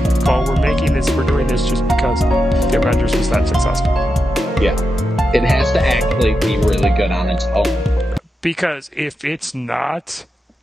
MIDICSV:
0, 0, Header, 1, 7, 480
1, 0, Start_track
1, 0, Key_signature, -5, "minor"
1, 0, Tempo, 410959
1, 299, Time_signature, 4, 2, 24, 8
1, 9551, End_track
2, 0, Start_track
2, 0, Title_t, "Synth bell"
2, 0, Program_c, 0, 98
2, 0, Note_on_c, 0, 85, 76
2, 254, Note_off_c, 0, 85, 0
2, 300, Note_on_c, 0, 85, 105
2, 751, Note_off_c, 0, 85, 0
2, 779, Note_on_c, 0, 84, 84
2, 1693, Note_off_c, 0, 84, 0
2, 2217, Note_on_c, 0, 82, 98
2, 2669, Note_off_c, 0, 82, 0
2, 2695, Note_on_c, 0, 82, 84
2, 3610, Note_off_c, 0, 82, 0
2, 4141, Note_on_c, 0, 84, 118
2, 4592, Note_off_c, 0, 84, 0
2, 4621, Note_on_c, 0, 81, 82
2, 5534, Note_off_c, 0, 81, 0
2, 6056, Note_on_c, 0, 81, 103
2, 6509, Note_off_c, 0, 81, 0
2, 6542, Note_on_c, 0, 84, 87
2, 7934, Note_off_c, 0, 84, 0
2, 9551, End_track
3, 0, Start_track
3, 0, Title_t, "Grand piano"
3, 0, Program_c, 1, 0
3, 58, Note_on_c, 1, 75, 71
3, 279, Note_off_c, 1, 75, 0
3, 301, Note_on_c, 1, 77, 114
3, 638, Note_off_c, 1, 77, 0
3, 664, Note_on_c, 1, 75, 78
3, 772, Note_off_c, 1, 75, 0
3, 779, Note_on_c, 1, 73, 84
3, 1343, Note_off_c, 1, 73, 0
3, 1382, Note_on_c, 1, 70, 72
3, 1601, Note_off_c, 1, 70, 0
3, 1616, Note_on_c, 1, 72, 73
3, 2181, Note_off_c, 1, 72, 0
3, 2213, Note_on_c, 1, 77, 110
3, 2555, Note_off_c, 1, 77, 0
3, 2585, Note_on_c, 1, 75, 90
3, 2691, Note_on_c, 1, 73, 95
3, 2692, Note_off_c, 1, 75, 0
3, 3033, Note_off_c, 1, 73, 0
3, 3060, Note_on_c, 1, 72, 84
3, 3169, Note_off_c, 1, 72, 0
3, 3180, Note_on_c, 1, 73, 85
3, 3856, Note_off_c, 1, 73, 0
3, 3898, Note_on_c, 1, 75, 83
3, 4118, Note_off_c, 1, 75, 0
3, 4138, Note_on_c, 1, 77, 113
3, 4477, Note_off_c, 1, 77, 0
3, 4494, Note_on_c, 1, 75, 74
3, 4607, Note_off_c, 1, 75, 0
3, 4624, Note_on_c, 1, 73, 84
3, 5186, Note_off_c, 1, 73, 0
3, 5215, Note_on_c, 1, 70, 78
3, 5437, Note_off_c, 1, 70, 0
3, 5457, Note_on_c, 1, 72, 76
3, 6022, Note_off_c, 1, 72, 0
3, 6052, Note_on_c, 1, 77, 104
3, 6394, Note_off_c, 1, 77, 0
3, 6420, Note_on_c, 1, 75, 92
3, 6530, Note_off_c, 1, 75, 0
3, 6537, Note_on_c, 1, 73, 98
3, 6876, Note_off_c, 1, 73, 0
3, 6896, Note_on_c, 1, 72, 82
3, 7007, Note_off_c, 1, 72, 0
3, 7022, Note_on_c, 1, 73, 90
3, 7697, Note_off_c, 1, 73, 0
3, 7734, Note_on_c, 1, 75, 78
3, 7957, Note_off_c, 1, 75, 0
3, 7975, Note_on_c, 1, 77, 104
3, 8315, Note_off_c, 1, 77, 0
3, 8336, Note_on_c, 1, 75, 70
3, 8448, Note_off_c, 1, 75, 0
3, 8455, Note_on_c, 1, 73, 82
3, 9021, Note_off_c, 1, 73, 0
3, 9058, Note_on_c, 1, 70, 76
3, 9279, Note_off_c, 1, 70, 0
3, 9304, Note_on_c, 1, 72, 73
3, 9551, Note_off_c, 1, 72, 0
3, 9551, End_track
4, 0, Start_track
4, 0, Title_t, "Ambient pad"
4, 0, Program_c, 2, 92
4, 0, Note_on_c, 2, 58, 82
4, 0, Note_on_c, 2, 61, 91
4, 0, Note_on_c, 2, 65, 75
4, 252, Note_off_c, 2, 58, 0
4, 252, Note_off_c, 2, 61, 0
4, 252, Note_off_c, 2, 65, 0
4, 299, Note_on_c, 2, 51, 78
4, 299, Note_on_c, 2, 61, 76
4, 299, Note_on_c, 2, 66, 89
4, 4101, Note_off_c, 2, 51, 0
4, 4101, Note_off_c, 2, 61, 0
4, 4101, Note_off_c, 2, 66, 0
4, 4139, Note_on_c, 2, 48, 75
4, 4139, Note_on_c, 2, 53, 80
4, 4139, Note_on_c, 2, 69, 87
4, 7941, Note_off_c, 2, 48, 0
4, 7941, Note_off_c, 2, 53, 0
4, 7941, Note_off_c, 2, 69, 0
4, 9551, End_track
5, 0, Start_track
5, 0, Title_t, "Synth keys"
5, 0, Program_c, 3, 88
5, 0, Control_c, 3, 64, 127
5, 0, Note_on_c, 3, 49, 80
5, 0, Note_on_c, 3, 53, 90
5, 0, Note_on_c, 3, 58, 92
5, 0, Note_on_c, 3, 61, 96
5, 0, Note_on_c, 3, 73, 105
5, 55, Note_off_c, 3, 58, 0
5, 55, Note_on_c, 3, 58, 85
5, 297, Note_off_c, 3, 58, 0
5, 299, Note_off_c, 3, 49, 0
5, 300, Note_off_c, 3, 53, 0
5, 300, Note_off_c, 3, 61, 0
5, 300, Note_off_c, 3, 73, 0
5, 300, Note_on_c, 3, 51, 97
5, 313, Control_c, 3, 64, 0
5, 516, Control_c, 3, 64, 127
5, 781, Note_on_c, 3, 58, 92
5, 1017, Note_on_c, 3, 61, 84
5, 1257, Note_on_c, 3, 63, 100
5, 1492, Note_off_c, 3, 51, 0
5, 1506, Note_on_c, 3, 51, 80
5, 1741, Note_on_c, 3, 54, 83
5, 1964, Note_off_c, 3, 58, 0
5, 1978, Note_on_c, 3, 58, 84
5, 2207, Note_off_c, 3, 51, 0
5, 2218, Note_off_c, 3, 61, 0
5, 2221, Note_on_c, 3, 51, 98
5, 2458, Note_off_c, 3, 63, 0
5, 2684, Note_off_c, 3, 58, 0
5, 2698, Note_on_c, 3, 58, 99
5, 2937, Note_on_c, 3, 61, 85
5, 2940, Note_off_c, 3, 54, 0
5, 3175, Note_on_c, 3, 63, 104
5, 3407, Note_off_c, 3, 51, 0
5, 3421, Note_on_c, 3, 51, 77
5, 3660, Note_on_c, 3, 54, 86
5, 3882, Note_off_c, 3, 58, 0
5, 3896, Note_on_c, 3, 58, 81
5, 4137, Note_off_c, 3, 63, 0
5, 4138, Note_off_c, 3, 58, 0
5, 4138, Note_off_c, 3, 61, 0
5, 4139, Note_off_c, 3, 54, 0
5, 4140, Note_off_c, 3, 51, 0
5, 4141, Note_on_c, 3, 48, 92
5, 4156, Control_c, 3, 64, 0
5, 4352, Control_c, 3, 64, 127
5, 4626, Note_on_c, 3, 57, 91
5, 5100, Note_on_c, 3, 72, 104
5, 5326, Note_off_c, 3, 48, 0
5, 5340, Note_on_c, 3, 48, 78
5, 5585, Note_on_c, 3, 53, 91
5, 5800, Note_off_c, 3, 57, 0
5, 5814, Note_on_c, 3, 57, 83
5, 6042, Note_off_c, 3, 48, 0
5, 6056, Note_on_c, 3, 48, 87
5, 6300, Note_off_c, 3, 72, 0
5, 6526, Note_off_c, 3, 57, 0
5, 6540, Note_on_c, 3, 57, 87
5, 6782, Note_off_c, 3, 53, 0
5, 7023, Note_on_c, 3, 69, 105
5, 7247, Note_off_c, 3, 48, 0
5, 7261, Note_on_c, 3, 48, 75
5, 7504, Note_on_c, 3, 53, 86
5, 7727, Note_off_c, 3, 57, 0
5, 7741, Note_on_c, 3, 57, 91
5, 7980, Note_off_c, 3, 48, 0
5, 7980, Note_off_c, 3, 57, 0
5, 7981, Note_off_c, 3, 53, 0
5, 7981, Note_off_c, 3, 69, 0
5, 7993, Control_c, 3, 64, 0
5, 9551, End_track
6, 0, Start_track
6, 0, Title_t, "808-style bass"
6, 0, Program_c, 4, 38
6, 60, Note_on_c, 4, 34, 105
6, 290, Note_off_c, 4, 34, 0
6, 299, Note_on_c, 4, 27, 113
6, 645, Note_off_c, 4, 27, 0
6, 659, Note_on_c, 4, 27, 109
6, 899, Note_on_c, 4, 39, 99
6, 917, Note_off_c, 4, 27, 0
6, 1013, Note_off_c, 4, 39, 0
6, 1020, Note_on_c, 4, 27, 107
6, 1260, Note_on_c, 4, 39, 99
6, 1277, Note_off_c, 4, 27, 0
6, 1487, Note_off_c, 4, 39, 0
6, 1499, Note_on_c, 4, 27, 106
6, 2190, Note_off_c, 4, 27, 0
6, 2219, Note_on_c, 4, 27, 107
6, 2459, Note_on_c, 4, 39, 102
6, 2477, Note_off_c, 4, 27, 0
6, 2573, Note_off_c, 4, 39, 0
6, 2579, Note_on_c, 4, 27, 104
6, 2694, Note_off_c, 4, 27, 0
6, 2699, Note_on_c, 4, 27, 106
6, 2930, Note_off_c, 4, 27, 0
6, 2940, Note_on_c, 4, 27, 108
6, 3299, Note_on_c, 4, 46, 99
6, 3317, Note_off_c, 4, 27, 0
6, 3413, Note_off_c, 4, 46, 0
6, 3419, Note_on_c, 4, 27, 104
6, 3779, Note_on_c, 4, 29, 100
6, 3797, Note_off_c, 4, 27, 0
6, 3893, Note_off_c, 4, 29, 0
6, 3900, Note_on_c, 4, 39, 111
6, 4130, Note_off_c, 4, 39, 0
6, 4139, Note_on_c, 4, 29, 114
6, 4485, Note_off_c, 4, 29, 0
6, 4499, Note_on_c, 4, 29, 105
6, 4739, Note_on_c, 4, 36, 99
6, 4757, Note_off_c, 4, 29, 0
6, 4853, Note_off_c, 4, 36, 0
6, 4860, Note_on_c, 4, 29, 104
6, 5090, Note_off_c, 4, 29, 0
6, 5339, Note_on_c, 4, 29, 108
6, 5819, Note_on_c, 4, 45, 102
6, 5837, Note_off_c, 4, 29, 0
6, 6047, Note_off_c, 4, 45, 0
6, 6059, Note_on_c, 4, 29, 109
6, 6405, Note_off_c, 4, 29, 0
6, 6419, Note_on_c, 4, 36, 107
6, 6534, Note_off_c, 4, 36, 0
6, 6540, Note_on_c, 4, 36, 109
6, 6770, Note_off_c, 4, 36, 0
6, 6780, Note_on_c, 4, 27, 107
6, 7140, Note_on_c, 4, 48, 97
6, 7157, Note_off_c, 4, 27, 0
6, 7253, Note_off_c, 4, 48, 0
6, 7259, Note_on_c, 4, 29, 106
6, 7499, Note_on_c, 4, 48, 100
6, 7517, Note_off_c, 4, 29, 0
6, 7619, Note_on_c, 4, 29, 99
6, 7637, Note_off_c, 4, 48, 0
6, 7733, Note_off_c, 4, 29, 0
6, 7740, Note_on_c, 4, 29, 106
6, 7970, Note_off_c, 4, 29, 0
6, 7979, Note_on_c, 4, 34, 109
6, 9132, Note_off_c, 4, 34, 0
6, 9179, Note_on_c, 4, 34, 104
6, 9524, Note_off_c, 4, 34, 0
6, 9551, End_track
7, 0, Start_track
7, 0, Title_t, "Drums"
7, 59, Note_on_c, 9, 42, 62
7, 60, Note_on_c, 9, 36, 102
7, 119, Note_off_c, 9, 42, 0
7, 119, Note_on_c, 9, 42, 64
7, 177, Note_off_c, 9, 36, 0
7, 179, Note_off_c, 9, 42, 0
7, 179, Note_on_c, 9, 42, 63
7, 239, Note_off_c, 9, 42, 0
7, 239, Note_on_c, 9, 42, 65
7, 299, Note_off_c, 9, 42, 0
7, 299, Note_on_c, 9, 36, 126
7, 299, Note_on_c, 9, 42, 75
7, 416, Note_off_c, 9, 36, 0
7, 416, Note_off_c, 9, 42, 0
7, 539, Note_on_c, 9, 42, 70
7, 656, Note_off_c, 9, 42, 0
7, 659, Note_on_c, 9, 36, 114
7, 776, Note_off_c, 9, 36, 0
7, 1019, Note_on_c, 9, 42, 73
7, 1020, Note_on_c, 9, 36, 88
7, 1136, Note_off_c, 9, 42, 0
7, 1137, Note_off_c, 9, 36, 0
7, 1253, Note_on_c, 9, 26, 96
7, 1259, Note_on_c, 9, 38, 120
7, 1259, Note_on_c, 9, 42, 88
7, 1369, Note_off_c, 9, 26, 0
7, 1375, Note_off_c, 9, 38, 0
7, 1376, Note_off_c, 9, 42, 0
7, 1499, Note_on_c, 9, 36, 97
7, 1499, Note_on_c, 9, 37, 105
7, 1616, Note_off_c, 9, 36, 0
7, 1616, Note_off_c, 9, 37, 0
7, 1740, Note_on_c, 9, 42, 82
7, 1856, Note_off_c, 9, 42, 0
7, 1980, Note_on_c, 9, 42, 73
7, 2096, Note_off_c, 9, 42, 0
7, 2219, Note_on_c, 9, 36, 125
7, 2220, Note_on_c, 9, 42, 78
7, 2336, Note_off_c, 9, 36, 0
7, 2336, Note_off_c, 9, 42, 0
7, 2579, Note_on_c, 9, 36, 116
7, 2579, Note_on_c, 9, 42, 78
7, 2696, Note_off_c, 9, 36, 0
7, 2696, Note_off_c, 9, 42, 0
7, 2940, Note_on_c, 9, 36, 87
7, 3057, Note_off_c, 9, 36, 0
7, 3059, Note_on_c, 9, 42, 85
7, 3176, Note_off_c, 9, 42, 0
7, 3179, Note_on_c, 9, 42, 85
7, 3296, Note_off_c, 9, 42, 0
7, 3299, Note_on_c, 9, 37, 104
7, 3416, Note_off_c, 9, 37, 0
7, 3419, Note_on_c, 9, 36, 94
7, 3419, Note_on_c, 9, 42, 76
7, 3536, Note_off_c, 9, 36, 0
7, 3536, Note_off_c, 9, 42, 0
7, 3653, Note_on_c, 9, 26, 96
7, 3659, Note_on_c, 9, 38, 120
7, 3770, Note_off_c, 9, 26, 0
7, 3776, Note_off_c, 9, 38, 0
7, 3899, Note_on_c, 9, 42, 74
7, 3900, Note_on_c, 9, 36, 101
7, 4016, Note_off_c, 9, 42, 0
7, 4017, Note_off_c, 9, 36, 0
7, 4139, Note_on_c, 9, 36, 126
7, 4139, Note_on_c, 9, 42, 76
7, 4255, Note_off_c, 9, 42, 0
7, 4256, Note_off_c, 9, 36, 0
7, 4379, Note_on_c, 9, 42, 72
7, 4495, Note_off_c, 9, 42, 0
7, 4499, Note_on_c, 9, 36, 109
7, 4616, Note_off_c, 9, 36, 0
7, 4859, Note_on_c, 9, 42, 72
7, 4860, Note_on_c, 9, 36, 88
7, 4976, Note_off_c, 9, 42, 0
7, 4977, Note_off_c, 9, 36, 0
7, 5093, Note_on_c, 9, 26, 100
7, 5099, Note_on_c, 9, 38, 119
7, 5099, Note_on_c, 9, 42, 84
7, 5210, Note_off_c, 9, 26, 0
7, 5216, Note_off_c, 9, 38, 0
7, 5216, Note_off_c, 9, 42, 0
7, 5339, Note_on_c, 9, 36, 92
7, 5339, Note_on_c, 9, 37, 102
7, 5456, Note_off_c, 9, 36, 0
7, 5456, Note_off_c, 9, 37, 0
7, 5580, Note_on_c, 9, 42, 83
7, 5697, Note_off_c, 9, 42, 0
7, 5820, Note_on_c, 9, 42, 75
7, 5937, Note_off_c, 9, 42, 0
7, 6059, Note_on_c, 9, 36, 126
7, 6060, Note_on_c, 9, 42, 76
7, 6176, Note_off_c, 9, 36, 0
7, 6177, Note_off_c, 9, 42, 0
7, 6419, Note_on_c, 9, 36, 111
7, 6419, Note_on_c, 9, 42, 80
7, 6536, Note_off_c, 9, 36, 0
7, 6536, Note_off_c, 9, 42, 0
7, 6780, Note_on_c, 9, 36, 89
7, 6897, Note_off_c, 9, 36, 0
7, 6899, Note_on_c, 9, 42, 86
7, 7016, Note_off_c, 9, 42, 0
7, 7019, Note_on_c, 9, 42, 89
7, 7136, Note_off_c, 9, 42, 0
7, 7139, Note_on_c, 9, 37, 102
7, 7256, Note_off_c, 9, 37, 0
7, 7259, Note_on_c, 9, 36, 95
7, 7259, Note_on_c, 9, 42, 77
7, 7376, Note_off_c, 9, 36, 0
7, 7376, Note_off_c, 9, 42, 0
7, 7493, Note_on_c, 9, 26, 96
7, 7499, Note_on_c, 9, 38, 120
7, 7610, Note_off_c, 9, 26, 0
7, 7616, Note_off_c, 9, 38, 0
7, 7739, Note_on_c, 9, 42, 63
7, 7740, Note_on_c, 9, 36, 106
7, 7799, Note_off_c, 9, 42, 0
7, 7799, Note_on_c, 9, 42, 64
7, 7857, Note_off_c, 9, 36, 0
7, 7859, Note_off_c, 9, 42, 0
7, 7859, Note_on_c, 9, 42, 64
7, 7919, Note_off_c, 9, 42, 0
7, 7919, Note_on_c, 9, 42, 63
7, 7979, Note_on_c, 9, 36, 124
7, 8036, Note_off_c, 9, 42, 0
7, 8095, Note_off_c, 9, 36, 0
7, 8933, Note_on_c, 9, 26, 94
7, 8939, Note_on_c, 9, 38, 119
7, 9050, Note_off_c, 9, 26, 0
7, 9056, Note_off_c, 9, 38, 0
7, 9179, Note_on_c, 9, 36, 94
7, 9296, Note_off_c, 9, 36, 0
7, 9551, End_track
0, 0, End_of_file